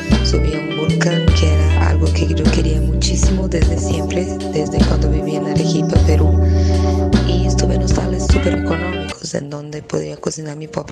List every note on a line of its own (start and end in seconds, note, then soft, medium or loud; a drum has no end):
0.00 3.58 E3 medium
0.00 3.58 G3 medium
0.00 3.58 D4 medium
0.00 0.12 E4 medium
0.09 0.46 B1 medium
0.09 0.31 G4 medium
0.09 snare loud
0.09 closed hi-hat medium
0.33 0.50 A4 medium
0.53 0.70 E4 medium
0.71 0.89 G4 medium
0.88 1.24 E3 medium
0.88 1.08 A4 medium
0.88 closed hi-hat medium
1.11 1.28 B4 medium
1.27 2.41 E2 medium
1.27 1.67 G4 medium
1.27 kick medium
1.27 snare soft
1.27 closed hi-hat medium
1.70 3.21 E4 medium
2.06 closed hi-hat medium
2.44 3.62 B1 medium
2.44 snare loud
2.44 closed hi-hat medium
3.23 kick medium
3.23 snare soft
3.23 closed hi-hat medium
3.62 4.75 E2 medium
3.62 8.26 G3 medium
3.62 8.26 D4 medium
3.62 8.26 F#4 medium
3.62 kick loud
3.62 closed hi-hat medium
4.40 closed hi-hat medium
4.77 5.14 B1 medium
4.77 snare loud
4.77 closed hi-hat medium
5.56 5.92 E3 medium
5.56 closed hi-hat medium
5.96 7.09 E2 medium
5.96 kick loud
5.96 snare soft
5.96 closed hi-hat medium
6.74 closed hi-hat medium
7.12 8.30 B1 medium
7.12 snare loud
7.12 closed hi-hat medium
7.91 kick medium
7.91 snare soft
7.91 closed hi-hat medium
8.30 9.12 E2 medium
8.30 9.12 G3 medium
8.30 9.12 D4 medium
8.30 8.69 D4 medium
8.30 9.12 F#5 medium
8.30 kick medium
8.30 closed hi-hat medium
8.72 8.90 E4 medium
8.93 9.10 G4 medium
9.08 closed hi-hat medium